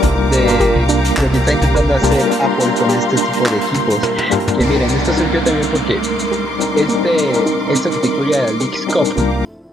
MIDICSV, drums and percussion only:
0, 0, Header, 1, 2, 480
1, 0, Start_track
1, 0, Key_signature, -3, "minor"
1, 0, Tempo, 571429
1, 26, Time_signature, 4, 2, 24, 8
1, 7938, End_track
2, 0, Start_track
2, 0, Title_t, "Drums"
2, 21, Note_on_c, 9, 42, 76
2, 25, Note_on_c, 9, 36, 94
2, 26, Note_on_c, 9, 82, 48
2, 105, Note_off_c, 9, 42, 0
2, 109, Note_off_c, 9, 36, 0
2, 110, Note_off_c, 9, 82, 0
2, 274, Note_on_c, 9, 82, 85
2, 358, Note_off_c, 9, 82, 0
2, 399, Note_on_c, 9, 42, 64
2, 408, Note_on_c, 9, 82, 55
2, 483, Note_off_c, 9, 42, 0
2, 492, Note_off_c, 9, 82, 0
2, 506, Note_on_c, 9, 36, 97
2, 506, Note_on_c, 9, 42, 60
2, 509, Note_on_c, 9, 82, 53
2, 590, Note_off_c, 9, 36, 0
2, 590, Note_off_c, 9, 42, 0
2, 593, Note_off_c, 9, 82, 0
2, 749, Note_on_c, 9, 82, 80
2, 833, Note_off_c, 9, 82, 0
2, 877, Note_on_c, 9, 42, 59
2, 884, Note_on_c, 9, 82, 61
2, 961, Note_off_c, 9, 42, 0
2, 968, Note_off_c, 9, 82, 0
2, 983, Note_on_c, 9, 39, 88
2, 986, Note_on_c, 9, 36, 101
2, 991, Note_on_c, 9, 82, 51
2, 993, Note_on_c, 9, 42, 69
2, 1067, Note_off_c, 9, 39, 0
2, 1070, Note_off_c, 9, 36, 0
2, 1075, Note_off_c, 9, 82, 0
2, 1077, Note_off_c, 9, 42, 0
2, 1122, Note_on_c, 9, 42, 64
2, 1206, Note_off_c, 9, 42, 0
2, 1235, Note_on_c, 9, 82, 82
2, 1319, Note_off_c, 9, 82, 0
2, 1359, Note_on_c, 9, 42, 55
2, 1362, Note_on_c, 9, 82, 55
2, 1443, Note_off_c, 9, 42, 0
2, 1446, Note_off_c, 9, 82, 0
2, 1466, Note_on_c, 9, 36, 89
2, 1480, Note_on_c, 9, 82, 50
2, 1550, Note_off_c, 9, 36, 0
2, 1564, Note_off_c, 9, 82, 0
2, 1711, Note_on_c, 9, 42, 55
2, 1713, Note_on_c, 9, 82, 78
2, 1773, Note_off_c, 9, 42, 0
2, 1773, Note_on_c, 9, 42, 70
2, 1797, Note_off_c, 9, 82, 0
2, 1838, Note_off_c, 9, 42, 0
2, 1838, Note_on_c, 9, 42, 62
2, 1842, Note_on_c, 9, 82, 52
2, 1922, Note_off_c, 9, 42, 0
2, 1926, Note_off_c, 9, 82, 0
2, 1942, Note_on_c, 9, 42, 76
2, 1947, Note_on_c, 9, 82, 47
2, 2026, Note_off_c, 9, 42, 0
2, 2031, Note_off_c, 9, 82, 0
2, 2186, Note_on_c, 9, 42, 53
2, 2188, Note_on_c, 9, 82, 77
2, 2270, Note_off_c, 9, 42, 0
2, 2272, Note_off_c, 9, 82, 0
2, 2321, Note_on_c, 9, 42, 52
2, 2321, Note_on_c, 9, 82, 57
2, 2405, Note_off_c, 9, 42, 0
2, 2405, Note_off_c, 9, 82, 0
2, 2430, Note_on_c, 9, 82, 48
2, 2431, Note_on_c, 9, 42, 76
2, 2514, Note_off_c, 9, 82, 0
2, 2515, Note_off_c, 9, 42, 0
2, 2664, Note_on_c, 9, 42, 48
2, 2664, Note_on_c, 9, 82, 86
2, 2748, Note_off_c, 9, 42, 0
2, 2748, Note_off_c, 9, 82, 0
2, 2798, Note_on_c, 9, 42, 62
2, 2798, Note_on_c, 9, 82, 53
2, 2882, Note_off_c, 9, 42, 0
2, 2882, Note_off_c, 9, 82, 0
2, 2906, Note_on_c, 9, 39, 84
2, 2907, Note_on_c, 9, 42, 71
2, 2910, Note_on_c, 9, 82, 55
2, 2990, Note_off_c, 9, 39, 0
2, 2991, Note_off_c, 9, 42, 0
2, 2994, Note_off_c, 9, 82, 0
2, 3033, Note_on_c, 9, 42, 69
2, 3117, Note_off_c, 9, 42, 0
2, 3144, Note_on_c, 9, 42, 49
2, 3144, Note_on_c, 9, 48, 63
2, 3152, Note_on_c, 9, 82, 78
2, 3228, Note_off_c, 9, 42, 0
2, 3228, Note_off_c, 9, 48, 0
2, 3236, Note_off_c, 9, 82, 0
2, 3276, Note_on_c, 9, 42, 63
2, 3282, Note_on_c, 9, 82, 59
2, 3360, Note_off_c, 9, 42, 0
2, 3366, Note_off_c, 9, 82, 0
2, 3386, Note_on_c, 9, 47, 76
2, 3390, Note_on_c, 9, 82, 47
2, 3470, Note_off_c, 9, 47, 0
2, 3474, Note_off_c, 9, 82, 0
2, 3514, Note_on_c, 9, 47, 66
2, 3598, Note_off_c, 9, 47, 0
2, 3623, Note_on_c, 9, 42, 51
2, 3625, Note_on_c, 9, 82, 76
2, 3634, Note_on_c, 9, 45, 79
2, 3694, Note_off_c, 9, 42, 0
2, 3694, Note_on_c, 9, 42, 58
2, 3709, Note_off_c, 9, 82, 0
2, 3718, Note_off_c, 9, 45, 0
2, 3758, Note_off_c, 9, 42, 0
2, 3758, Note_on_c, 9, 42, 54
2, 3761, Note_on_c, 9, 45, 98
2, 3764, Note_on_c, 9, 82, 61
2, 3842, Note_off_c, 9, 42, 0
2, 3845, Note_off_c, 9, 45, 0
2, 3848, Note_off_c, 9, 82, 0
2, 3868, Note_on_c, 9, 82, 43
2, 3952, Note_off_c, 9, 82, 0
2, 4106, Note_on_c, 9, 82, 66
2, 4190, Note_off_c, 9, 82, 0
2, 4240, Note_on_c, 9, 82, 51
2, 4324, Note_off_c, 9, 82, 0
2, 4345, Note_on_c, 9, 82, 38
2, 4429, Note_off_c, 9, 82, 0
2, 4587, Note_on_c, 9, 82, 67
2, 4671, Note_off_c, 9, 82, 0
2, 4726, Note_on_c, 9, 82, 52
2, 4810, Note_off_c, 9, 82, 0
2, 4833, Note_on_c, 9, 82, 41
2, 4917, Note_off_c, 9, 82, 0
2, 5070, Note_on_c, 9, 82, 67
2, 5154, Note_off_c, 9, 82, 0
2, 5202, Note_on_c, 9, 82, 49
2, 5286, Note_off_c, 9, 82, 0
2, 5313, Note_on_c, 9, 82, 41
2, 5397, Note_off_c, 9, 82, 0
2, 5552, Note_on_c, 9, 82, 66
2, 5636, Note_off_c, 9, 82, 0
2, 5688, Note_on_c, 9, 82, 47
2, 5772, Note_off_c, 9, 82, 0
2, 5790, Note_on_c, 9, 82, 40
2, 5874, Note_off_c, 9, 82, 0
2, 6035, Note_on_c, 9, 82, 75
2, 6119, Note_off_c, 9, 82, 0
2, 6164, Note_on_c, 9, 82, 45
2, 6248, Note_off_c, 9, 82, 0
2, 6273, Note_on_c, 9, 82, 37
2, 6357, Note_off_c, 9, 82, 0
2, 6513, Note_on_c, 9, 82, 81
2, 6597, Note_off_c, 9, 82, 0
2, 6649, Note_on_c, 9, 82, 44
2, 6733, Note_off_c, 9, 82, 0
2, 6748, Note_on_c, 9, 82, 47
2, 6832, Note_off_c, 9, 82, 0
2, 6992, Note_on_c, 9, 82, 81
2, 7076, Note_off_c, 9, 82, 0
2, 7117, Note_on_c, 9, 82, 55
2, 7201, Note_off_c, 9, 82, 0
2, 7227, Note_on_c, 9, 82, 43
2, 7311, Note_off_c, 9, 82, 0
2, 7472, Note_on_c, 9, 82, 61
2, 7556, Note_off_c, 9, 82, 0
2, 7602, Note_on_c, 9, 82, 50
2, 7686, Note_off_c, 9, 82, 0
2, 7706, Note_on_c, 9, 82, 46
2, 7790, Note_off_c, 9, 82, 0
2, 7938, End_track
0, 0, End_of_file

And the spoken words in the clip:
de lo que está intentando hacer Apple con este tipo de equipos. Que miren, esto surgió también porque este esto que te incluye la League Cup,